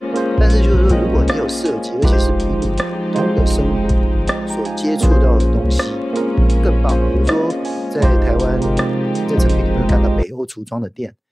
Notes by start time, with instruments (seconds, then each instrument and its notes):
Already playing: string section G#3 A#3 C#4, tine electric piano A#3 C#4 F4 G#4 C5 F5 G#5
0.13 tine electric piano A#3 C#4 F4 G#4 C5, closed hi-hat
0.38 sub bass A#1, kick
0.50 closed hi-hat
0.74 kick
0.89 tine electric piano A#3 C#4 F4 G#4 D#5 G5, kick, closed hi-hat
1.14 sub bass C2
1.28 tine electric piano F5, cross-stick, closed hi-hat
1.65 tine electric piano G#5, closed hi-hat
2.02 sub bass F1, string section F3 G#3 C4 D#4 G4, tine electric piano G#3 D#4 F4 G4 B4, kick, closed hi-hat
2.13 tine electric piano C5
2.40 closed hi-hat
2.62 sub bass G1, closed hi-hat
2.78 cross-stick, closed hi-hat
3.14 tine electric piano G#3 D#4 F4 G4 C5, closed hi-hat
3.38 sub bass F1, kick
3.50 closed hi-hat
3.89 kick, closed hi-hat
4.14 sub bass G1
4.28 tine electric piano D#5 G5, cross-stick, closed hi-hat
4.50 tine electric piano G5 A#5
4.65 tine electric piano F5 G#5, closed hi-hat
4.87 tine electric piano F5
5.01 sub bass A#1, string section G#3 A#3 C#4, tine electric piano A#3 C#4 F4 G#4, kick, closed hi-hat
5.05 tine electric piano B4
5.11 tine electric piano C5
5.40 closed hi-hat
5.64 sub bass C2
5.77 cross-stick, closed hi-hat
6.13 tine electric piano A#3 C4 F4 G#4 A#4, closed hi-hat
6.20 tine electric piano C#4
6.38 sub bass A#1, kick
6.50 closed hi-hat
6.88 tine electric piano A#3 C#4 F4 G#4 C5, closed hi-hat
7.14 sub bass C2
7.27 tine electric piano D#5, cross-stick, closed hi-hat
7.48 tine electric piano F5, closed hi-hat
7.65 tine electric piano G#5, open hi-hat
8.01 sub bass F1, string section F3 G#3 C4 D#4 G4, tine electric piano G#3 D#4 F4 G4 C5, kick, closed hi-hat
8.40 closed hi-hat
8.60 sub bass G1, tine electric piano G#3 D#4 F4 G4, closed hi-hat
8.64 tine electric piano A#4
8.77 cross-stick, closed hi-hat
9.15 closed hi-hat
9.36 sub bass F1, tine electric piano G#3 D#4 F4 G4 C5, kick
9.50 closed hi-hat
9.89 tine electric piano G#3 D#4 F4 G4 D#5, kick, closed hi-hat
10.13 sub bass G1